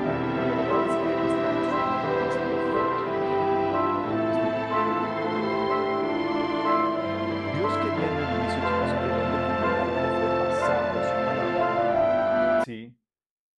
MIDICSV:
0, 0, Header, 1, 12, 480
1, 0, Start_track
1, 0, Key_signature, 0, "major"
1, 0, Tempo, 669643
1, 29, Time_signature, 12, 3, 24, 8
1, 2429, Tempo, 652884
1, 5789, Tempo, 660793
1, 9191, End_track
2, 0, Start_track
2, 0, Title_t, "Flute"
2, 0, Program_c, 0, 73
2, 501, Note_on_c, 0, 84, 61
2, 616, Note_off_c, 0, 84, 0
2, 1228, Note_on_c, 0, 84, 56
2, 1338, Note_off_c, 0, 84, 0
2, 1958, Note_on_c, 0, 84, 63
2, 2066, Note_off_c, 0, 84, 0
2, 2684, Note_on_c, 0, 84, 54
2, 2790, Note_off_c, 0, 84, 0
2, 3398, Note_on_c, 0, 84, 64
2, 3512, Note_off_c, 0, 84, 0
2, 4125, Note_on_c, 0, 84, 61
2, 4232, Note_off_c, 0, 84, 0
2, 4823, Note_on_c, 0, 84, 71
2, 4935, Note_off_c, 0, 84, 0
2, 5551, Note_on_c, 0, 84, 58
2, 5661, Note_off_c, 0, 84, 0
2, 6283, Note_on_c, 0, 84, 60
2, 6389, Note_off_c, 0, 84, 0
2, 7006, Note_on_c, 0, 84, 64
2, 7111, Note_off_c, 0, 84, 0
2, 7719, Note_on_c, 0, 84, 66
2, 7821, Note_off_c, 0, 84, 0
2, 8438, Note_on_c, 0, 84, 59
2, 8541, Note_off_c, 0, 84, 0
2, 9157, Note_on_c, 0, 83, 60
2, 9191, Note_off_c, 0, 83, 0
2, 9191, End_track
3, 0, Start_track
3, 0, Title_t, "Violin section"
3, 0, Program_c, 1, 48
3, 44, Note_on_c, 1, 76, 62
3, 2198, Note_off_c, 1, 76, 0
3, 2210, Note_on_c, 1, 76, 57
3, 2907, Note_off_c, 1, 76, 0
3, 2937, Note_on_c, 1, 81, 57
3, 3654, Note_off_c, 1, 81, 0
3, 3660, Note_on_c, 1, 84, 58
3, 4359, Note_off_c, 1, 84, 0
3, 4368, Note_on_c, 1, 84, 73
3, 5058, Note_off_c, 1, 84, 0
3, 5073, Note_on_c, 1, 84, 54
3, 5779, Note_off_c, 1, 84, 0
3, 5793, Note_on_c, 1, 81, 60
3, 6509, Note_off_c, 1, 81, 0
3, 6517, Note_on_c, 1, 81, 65
3, 7915, Note_off_c, 1, 81, 0
3, 7954, Note_on_c, 1, 77, 61
3, 8652, Note_off_c, 1, 77, 0
3, 8685, Note_on_c, 1, 79, 60
3, 9191, Note_off_c, 1, 79, 0
3, 9191, End_track
4, 0, Start_track
4, 0, Title_t, "Oboe"
4, 0, Program_c, 2, 68
4, 518, Note_on_c, 2, 76, 64
4, 598, Note_off_c, 2, 76, 0
4, 1242, Note_on_c, 2, 76, 66
4, 1320, Note_off_c, 2, 76, 0
4, 1977, Note_on_c, 2, 76, 63
4, 2052, Note_off_c, 2, 76, 0
4, 2691, Note_on_c, 2, 76, 58
4, 2768, Note_off_c, 2, 76, 0
4, 3420, Note_on_c, 2, 76, 65
4, 3498, Note_off_c, 2, 76, 0
4, 4139, Note_on_c, 2, 76, 67
4, 4214, Note_off_c, 2, 76, 0
4, 4836, Note_on_c, 2, 76, 65
4, 4915, Note_off_c, 2, 76, 0
4, 5561, Note_on_c, 2, 76, 58
4, 5640, Note_off_c, 2, 76, 0
4, 6280, Note_on_c, 2, 77, 58
4, 6360, Note_off_c, 2, 77, 0
4, 7008, Note_on_c, 2, 77, 65
4, 7086, Note_off_c, 2, 77, 0
4, 7721, Note_on_c, 2, 77, 64
4, 7797, Note_off_c, 2, 77, 0
4, 8447, Note_on_c, 2, 77, 56
4, 8521, Note_off_c, 2, 77, 0
4, 9191, End_track
5, 0, Start_track
5, 0, Title_t, "Violin section"
5, 0, Program_c, 3, 48
5, 25, Note_on_c, 3, 76, 76
5, 733, Note_off_c, 3, 76, 0
5, 745, Note_on_c, 3, 72, 74
5, 2187, Note_on_c, 3, 71, 68
5, 2188, Note_off_c, 3, 72, 0
5, 2909, Note_off_c, 3, 71, 0
5, 2931, Note_on_c, 3, 69, 73
5, 3637, Note_off_c, 3, 69, 0
5, 3646, Note_on_c, 3, 72, 67
5, 4353, Note_on_c, 3, 74, 75
5, 4357, Note_off_c, 3, 72, 0
5, 5050, Note_off_c, 3, 74, 0
5, 5060, Note_on_c, 3, 72, 65
5, 5305, Note_off_c, 3, 72, 0
5, 5306, Note_on_c, 3, 74, 66
5, 5547, Note_off_c, 3, 74, 0
5, 5555, Note_on_c, 3, 76, 73
5, 5793, Note_off_c, 3, 76, 0
5, 5799, Note_on_c, 3, 77, 78
5, 6501, Note_off_c, 3, 77, 0
5, 6510, Note_on_c, 3, 81, 83
5, 8630, Note_off_c, 3, 81, 0
5, 8654, Note_on_c, 3, 79, 75
5, 8895, Note_off_c, 3, 79, 0
5, 8907, Note_on_c, 3, 74, 70
5, 9149, Note_off_c, 3, 74, 0
5, 9156, Note_on_c, 3, 76, 58
5, 9191, Note_off_c, 3, 76, 0
5, 9191, End_track
6, 0, Start_track
6, 0, Title_t, "French horn section"
6, 0, Program_c, 4, 60
6, 17, Note_on_c, 4, 60, 82
6, 495, Note_off_c, 4, 60, 0
6, 496, Note_on_c, 4, 64, 87
6, 1219, Note_off_c, 4, 64, 0
6, 1225, Note_on_c, 4, 67, 75
6, 1464, Note_on_c, 4, 71, 85
6, 1466, Note_off_c, 4, 67, 0
6, 1944, Note_on_c, 4, 69, 74
6, 1950, Note_off_c, 4, 71, 0
6, 2187, Note_off_c, 4, 69, 0
6, 2189, Note_on_c, 4, 67, 89
6, 2668, Note_on_c, 4, 65, 80
6, 2671, Note_off_c, 4, 67, 0
6, 2909, Note_off_c, 4, 65, 0
6, 2936, Note_on_c, 4, 64, 79
6, 3288, Note_off_c, 4, 64, 0
6, 3413, Note_on_c, 4, 65, 76
6, 3645, Note_off_c, 4, 65, 0
6, 3653, Note_on_c, 4, 64, 77
6, 3768, Note_off_c, 4, 64, 0
6, 3792, Note_on_c, 4, 65, 79
6, 3897, Note_off_c, 4, 65, 0
6, 3902, Note_on_c, 4, 67, 84
6, 4364, Note_off_c, 4, 67, 0
6, 4366, Note_on_c, 4, 65, 76
6, 4830, Note_off_c, 4, 65, 0
6, 4848, Note_on_c, 4, 64, 74
6, 5077, Note_off_c, 4, 64, 0
6, 5799, Note_on_c, 4, 69, 89
6, 6248, Note_off_c, 4, 69, 0
6, 6276, Note_on_c, 4, 71, 81
6, 6393, Note_off_c, 4, 71, 0
6, 6415, Note_on_c, 4, 74, 82
6, 6516, Note_on_c, 4, 72, 89
6, 6523, Note_off_c, 4, 74, 0
6, 6996, Note_off_c, 4, 72, 0
6, 7006, Note_on_c, 4, 71, 81
6, 7230, Note_on_c, 4, 72, 87
6, 7238, Note_off_c, 4, 71, 0
6, 7693, Note_off_c, 4, 72, 0
6, 7696, Note_on_c, 4, 74, 75
6, 7924, Note_on_c, 4, 72, 85
6, 7937, Note_off_c, 4, 74, 0
6, 8411, Note_off_c, 4, 72, 0
6, 8414, Note_on_c, 4, 77, 88
6, 8536, Note_off_c, 4, 77, 0
6, 8546, Note_on_c, 4, 74, 87
6, 8660, Note_on_c, 4, 76, 102
6, 8663, Note_off_c, 4, 74, 0
6, 9191, Note_off_c, 4, 76, 0
6, 9191, End_track
7, 0, Start_track
7, 0, Title_t, "Clarinet"
7, 0, Program_c, 5, 71
7, 17, Note_on_c, 5, 55, 69
7, 515, Note_on_c, 5, 60, 69
7, 526, Note_off_c, 5, 55, 0
7, 1233, Note_on_c, 5, 64, 74
7, 1244, Note_off_c, 5, 60, 0
7, 1464, Note_on_c, 5, 67, 86
7, 1474, Note_off_c, 5, 64, 0
7, 1963, Note_on_c, 5, 65, 71
7, 1973, Note_off_c, 5, 67, 0
7, 2201, Note_on_c, 5, 64, 82
7, 2212, Note_off_c, 5, 65, 0
7, 2677, Note_off_c, 5, 64, 0
7, 2684, Note_on_c, 5, 62, 63
7, 2913, Note_off_c, 5, 62, 0
7, 2919, Note_on_c, 5, 60, 75
7, 3411, Note_on_c, 5, 62, 68
7, 3422, Note_off_c, 5, 60, 0
7, 3655, Note_on_c, 5, 60, 78
7, 3666, Note_off_c, 5, 62, 0
7, 3767, Note_off_c, 5, 60, 0
7, 3771, Note_on_c, 5, 62, 67
7, 3901, Note_on_c, 5, 64, 81
7, 3912, Note_off_c, 5, 62, 0
7, 4199, Note_off_c, 5, 64, 0
7, 4367, Note_on_c, 5, 62, 63
7, 4828, Note_on_c, 5, 60, 71
7, 4839, Note_off_c, 5, 62, 0
7, 5067, Note_off_c, 5, 60, 0
7, 5790, Note_on_c, 5, 65, 77
7, 6266, Note_on_c, 5, 67, 76
7, 6277, Note_off_c, 5, 65, 0
7, 6393, Note_on_c, 5, 71, 69
7, 6404, Note_off_c, 5, 67, 0
7, 6514, Note_on_c, 5, 69, 79
7, 6525, Note_off_c, 5, 71, 0
7, 7002, Note_on_c, 5, 67, 69
7, 7013, Note_off_c, 5, 69, 0
7, 7241, Note_on_c, 5, 69, 81
7, 7252, Note_off_c, 5, 67, 0
7, 7709, Note_on_c, 5, 71, 82
7, 7719, Note_off_c, 5, 69, 0
7, 7952, Note_on_c, 5, 69, 78
7, 7963, Note_off_c, 5, 71, 0
7, 8425, Note_off_c, 5, 69, 0
7, 8434, Note_on_c, 5, 74, 66
7, 8544, Note_off_c, 5, 74, 0
7, 8558, Note_on_c, 5, 71, 71
7, 8666, Note_off_c, 5, 71, 0
7, 8682, Note_on_c, 5, 71, 94
7, 9191, Note_off_c, 5, 71, 0
7, 9191, End_track
8, 0, Start_track
8, 0, Title_t, "Viola section"
8, 0, Program_c, 6, 48
8, 19, Note_on_c, 6, 60, 65
8, 20, Note_on_c, 6, 69, 70
8, 733, Note_off_c, 6, 60, 0
8, 737, Note_on_c, 6, 67, 61
8, 742, Note_on_c, 6, 60, 68
8, 745, Note_off_c, 6, 69, 0
8, 976, Note_on_c, 6, 62, 66
8, 980, Note_off_c, 6, 60, 0
8, 1215, Note_on_c, 6, 60, 67
8, 1216, Note_off_c, 6, 62, 0
8, 1455, Note_off_c, 6, 67, 0
8, 1463, Note_on_c, 6, 67, 67
8, 2880, Note_off_c, 6, 67, 0
8, 2906, Note_off_c, 6, 60, 0
8, 2916, Note_on_c, 6, 69, 67
8, 2917, Note_on_c, 6, 60, 62
8, 3630, Note_off_c, 6, 60, 0
8, 3636, Note_on_c, 6, 57, 57
8, 4345, Note_off_c, 6, 69, 0
8, 4351, Note_on_c, 6, 62, 66
8, 4352, Note_off_c, 6, 57, 0
8, 4354, Note_on_c, 6, 69, 58
8, 5050, Note_off_c, 6, 69, 0
8, 5055, Note_on_c, 6, 60, 65
8, 5055, Note_on_c, 6, 65, 65
8, 5063, Note_off_c, 6, 62, 0
8, 5297, Note_off_c, 6, 65, 0
8, 5299, Note_on_c, 6, 64, 65
8, 5531, Note_off_c, 6, 64, 0
8, 5540, Note_on_c, 6, 64, 59
8, 5781, Note_off_c, 6, 64, 0
8, 5783, Note_on_c, 6, 65, 68
8, 7199, Note_off_c, 6, 65, 0
8, 7230, Note_on_c, 6, 69, 62
8, 7936, Note_off_c, 6, 60, 0
8, 7940, Note_off_c, 6, 69, 0
8, 7946, Note_on_c, 6, 60, 67
8, 7948, Note_on_c, 6, 65, 61
8, 8648, Note_off_c, 6, 60, 0
8, 8663, Note_off_c, 6, 65, 0
8, 8666, Note_on_c, 6, 64, 65
8, 8672, Note_on_c, 6, 59, 66
8, 8906, Note_off_c, 6, 59, 0
8, 8915, Note_on_c, 6, 59, 68
8, 9148, Note_off_c, 6, 59, 0
8, 9155, Note_on_c, 6, 57, 72
8, 9191, Note_off_c, 6, 57, 0
8, 9191, Note_off_c, 6, 64, 0
8, 9191, End_track
9, 0, Start_track
9, 0, Title_t, "Bassoon"
9, 0, Program_c, 7, 70
9, 509, Note_on_c, 7, 55, 64
9, 593, Note_off_c, 7, 55, 0
9, 1228, Note_on_c, 7, 55, 63
9, 1311, Note_off_c, 7, 55, 0
9, 1958, Note_on_c, 7, 55, 60
9, 2039, Note_off_c, 7, 55, 0
9, 2682, Note_on_c, 7, 55, 61
9, 2762, Note_off_c, 7, 55, 0
9, 3410, Note_on_c, 7, 57, 63
9, 3491, Note_off_c, 7, 57, 0
9, 4128, Note_on_c, 7, 57, 59
9, 4207, Note_off_c, 7, 57, 0
9, 4821, Note_on_c, 7, 57, 60
9, 4906, Note_off_c, 7, 57, 0
9, 5550, Note_on_c, 7, 57, 59
9, 5633, Note_off_c, 7, 57, 0
9, 6273, Note_on_c, 7, 57, 61
9, 6356, Note_off_c, 7, 57, 0
9, 6993, Note_on_c, 7, 57, 64
9, 7076, Note_off_c, 7, 57, 0
9, 7714, Note_on_c, 7, 57, 55
9, 7793, Note_off_c, 7, 57, 0
9, 8430, Note_on_c, 7, 57, 65
9, 8510, Note_off_c, 7, 57, 0
9, 9153, Note_on_c, 7, 57, 64
9, 9191, Note_off_c, 7, 57, 0
9, 9191, End_track
10, 0, Start_track
10, 0, Title_t, "Grand piano"
10, 0, Program_c, 8, 0
10, 0, Control_c, 8, 64, 127
10, 41, Note_on_c, 8, 40, 68
10, 44, Control_c, 8, 64, 0
10, 159, Control_c, 8, 64, 127
10, 167, Note_on_c, 8, 64, 53
10, 274, Note_on_c, 8, 55, 58
10, 351, Note_off_c, 8, 64, 0
10, 404, Note_on_c, 8, 64, 52
10, 464, Note_off_c, 8, 55, 0
10, 513, Note_on_c, 8, 55, 59
10, 588, Note_off_c, 8, 64, 0
10, 641, Note_on_c, 8, 52, 58
10, 703, Note_off_c, 8, 55, 0
10, 754, Note_on_c, 8, 64, 57
10, 827, Note_off_c, 8, 52, 0
10, 874, Note_on_c, 8, 55, 56
10, 943, Note_off_c, 8, 64, 0
10, 987, Note_on_c, 8, 52, 53
10, 1063, Note_off_c, 8, 55, 0
10, 1110, Note_on_c, 8, 64, 57
10, 1178, Note_off_c, 8, 52, 0
10, 1215, Note_on_c, 8, 62, 43
10, 1300, Note_off_c, 8, 64, 0
10, 1339, Note_on_c, 8, 64, 57
10, 1341, Note_off_c, 8, 62, 0
10, 1444, Note_off_c, 8, 40, 0
10, 1459, Note_on_c, 8, 40, 64
10, 1536, Note_off_c, 8, 64, 0
10, 1584, Note_on_c, 8, 55, 60
10, 1715, Note_on_c, 8, 52, 58
10, 1780, Note_off_c, 8, 55, 0
10, 1844, Note_on_c, 8, 64, 52
10, 1906, Note_off_c, 8, 52, 0
10, 1954, Note_on_c, 8, 55, 50
10, 2029, Note_off_c, 8, 64, 0
10, 2074, Note_on_c, 8, 52, 52
10, 2144, Note_off_c, 8, 55, 0
10, 2197, Note_on_c, 8, 64, 66
10, 2264, Note_off_c, 8, 52, 0
10, 2306, Note_on_c, 8, 55, 59
10, 2385, Note_off_c, 8, 64, 0
10, 2435, Note_on_c, 8, 52, 57
10, 2500, Note_off_c, 8, 55, 0
10, 2548, Note_on_c, 8, 64, 62
10, 2626, Note_off_c, 8, 52, 0
10, 2669, Note_on_c, 8, 62, 49
10, 2742, Note_off_c, 8, 64, 0
10, 2784, Note_on_c, 8, 64, 53
10, 2790, Note_off_c, 8, 62, 0
10, 2878, Note_off_c, 8, 40, 0
10, 2905, Note_on_c, 8, 45, 66
10, 2907, Note_off_c, 8, 64, 0
10, 2923, Control_c, 8, 64, 0
10, 3018, Note_on_c, 8, 64, 54
10, 3053, Control_c, 8, 64, 127
10, 3147, Note_on_c, 8, 57, 60
10, 3218, Note_off_c, 8, 64, 0
10, 3264, Note_on_c, 8, 64, 57
10, 3345, Note_off_c, 8, 57, 0
10, 3397, Note_on_c, 8, 57, 64
10, 3466, Note_off_c, 8, 64, 0
10, 3521, Note_on_c, 8, 52, 53
10, 3593, Note_off_c, 8, 57, 0
10, 3634, Note_on_c, 8, 64, 59
10, 3715, Note_off_c, 8, 52, 0
10, 3751, Note_on_c, 8, 57, 55
10, 3830, Note_off_c, 8, 64, 0
10, 3871, Note_on_c, 8, 52, 54
10, 3948, Note_off_c, 8, 57, 0
10, 4000, Note_on_c, 8, 64, 56
10, 4066, Note_off_c, 8, 52, 0
10, 4122, Note_on_c, 8, 62, 45
10, 4189, Note_off_c, 8, 64, 0
10, 4238, Note_off_c, 8, 62, 0
10, 4240, Note_on_c, 8, 64, 61
10, 4322, Note_off_c, 8, 45, 0
10, 4364, Note_on_c, 8, 52, 59
10, 4426, Note_off_c, 8, 64, 0
10, 4470, Note_on_c, 8, 64, 53
10, 4547, Note_off_c, 8, 52, 0
10, 4595, Note_on_c, 8, 57, 51
10, 4658, Note_off_c, 8, 64, 0
10, 4712, Note_on_c, 8, 64, 55
10, 4780, Note_off_c, 8, 57, 0
10, 4835, Note_on_c, 8, 57, 48
10, 4899, Note_off_c, 8, 64, 0
10, 4938, Note_on_c, 8, 52, 55
10, 5022, Note_off_c, 8, 57, 0
10, 5062, Note_off_c, 8, 52, 0
10, 5062, Note_on_c, 8, 64, 65
10, 5189, Note_on_c, 8, 57, 60
10, 5258, Note_off_c, 8, 64, 0
10, 5300, Note_on_c, 8, 52, 53
10, 5381, Note_off_c, 8, 57, 0
10, 5434, Note_on_c, 8, 64, 64
10, 5496, Note_off_c, 8, 52, 0
10, 5549, Note_on_c, 8, 62, 49
10, 5623, Note_off_c, 8, 64, 0
10, 5668, Note_off_c, 8, 62, 0
10, 5670, Note_on_c, 8, 64, 56
10, 5791, Note_off_c, 8, 64, 0
10, 5801, Control_c, 8, 64, 0
10, 5802, Note_on_c, 8, 41, 69
10, 5903, Control_c, 8, 64, 127
10, 5920, Note_on_c, 8, 65, 56
10, 6045, Note_on_c, 8, 57, 67
10, 6109, Note_off_c, 8, 65, 0
10, 6170, Note_on_c, 8, 65, 56
10, 6231, Note_off_c, 8, 57, 0
10, 6287, Note_on_c, 8, 57, 58
10, 6353, Note_off_c, 8, 65, 0
10, 6408, Note_on_c, 8, 48, 59
10, 6471, Note_off_c, 8, 57, 0
10, 6525, Note_on_c, 8, 65, 55
10, 6591, Note_off_c, 8, 48, 0
10, 6648, Note_on_c, 8, 57, 59
10, 6710, Note_off_c, 8, 65, 0
10, 6764, Note_on_c, 8, 48, 51
10, 6833, Note_off_c, 8, 57, 0
10, 6876, Note_on_c, 8, 65, 60
10, 6951, Note_off_c, 8, 48, 0
10, 7003, Note_on_c, 8, 64, 45
10, 7067, Note_off_c, 8, 65, 0
10, 7118, Note_off_c, 8, 64, 0
10, 7124, Note_on_c, 8, 65, 62
10, 7209, Note_off_c, 8, 41, 0
10, 7241, Note_on_c, 8, 48, 58
10, 7308, Note_off_c, 8, 65, 0
10, 7368, Note_on_c, 8, 65, 57
10, 7425, Note_off_c, 8, 48, 0
10, 7482, Note_on_c, 8, 57, 58
10, 7547, Note_off_c, 8, 65, 0
10, 7596, Note_on_c, 8, 65, 55
10, 7663, Note_off_c, 8, 57, 0
10, 7709, Note_on_c, 8, 57, 52
10, 7779, Note_off_c, 8, 65, 0
10, 7831, Note_on_c, 8, 48, 51
10, 7896, Note_off_c, 8, 57, 0
10, 7955, Note_on_c, 8, 65, 56
10, 8017, Note_off_c, 8, 48, 0
10, 8064, Note_on_c, 8, 57, 56
10, 8139, Note_off_c, 8, 65, 0
10, 8190, Note_on_c, 8, 48, 59
10, 8254, Note_off_c, 8, 57, 0
10, 8300, Note_on_c, 8, 65, 65
10, 8377, Note_off_c, 8, 48, 0
10, 8420, Note_on_c, 8, 64, 50
10, 8491, Note_off_c, 8, 65, 0
10, 8539, Note_off_c, 8, 64, 0
10, 8544, Note_on_c, 8, 65, 59
10, 8662, Note_off_c, 8, 65, 0
10, 8665, Note_on_c, 8, 43, 72
10, 8672, Control_c, 8, 64, 0
10, 8789, Note_on_c, 8, 65, 55
10, 8796, Control_c, 8, 64, 127
10, 8897, Note_on_c, 8, 57, 58
10, 8980, Note_off_c, 8, 65, 0
10, 9013, Note_on_c, 8, 65, 56
10, 9095, Note_off_c, 8, 57, 0
10, 9147, Note_on_c, 8, 57, 64
10, 9191, Note_off_c, 8, 43, 0
10, 9191, Note_off_c, 8, 57, 0
10, 9191, Note_off_c, 8, 65, 0
10, 9191, End_track
11, 0, Start_track
11, 0, Title_t, "Cello section"
11, 0, Program_c, 10, 48
11, 31, Note_on_c, 10, 40, 68
11, 2163, Note_off_c, 10, 40, 0
11, 2207, Note_on_c, 10, 43, 68
11, 2905, Note_off_c, 10, 43, 0
11, 2925, Note_on_c, 10, 45, 70
11, 5042, Note_off_c, 10, 45, 0
11, 5076, Note_on_c, 10, 43, 63
11, 5781, Note_off_c, 10, 43, 0
11, 5801, Note_on_c, 10, 41, 75
11, 7946, Note_off_c, 10, 41, 0
11, 7951, Note_on_c, 10, 45, 65
11, 8663, Note_on_c, 10, 43, 74
11, 8665, Note_off_c, 10, 45, 0
11, 9191, Note_off_c, 10, 43, 0
11, 9191, End_track
12, 0, Start_track
12, 0, Title_t, "Double bass section"
12, 0, Program_c, 11, 48
12, 24, Note_on_c, 11, 28, 65
12, 2160, Note_off_c, 11, 28, 0
12, 2194, Note_on_c, 11, 31, 63
12, 2898, Note_off_c, 11, 31, 0
12, 2918, Note_on_c, 11, 33, 67
12, 5039, Note_off_c, 11, 33, 0
12, 5076, Note_on_c, 11, 31, 65
12, 5780, Note_off_c, 11, 31, 0
12, 5790, Note_on_c, 11, 29, 61
12, 7941, Note_off_c, 11, 29, 0
12, 7949, Note_on_c, 11, 33, 63
12, 8662, Note_on_c, 11, 31, 68
12, 8664, Note_off_c, 11, 33, 0
12, 9191, Note_off_c, 11, 31, 0
12, 9191, End_track
0, 0, End_of_file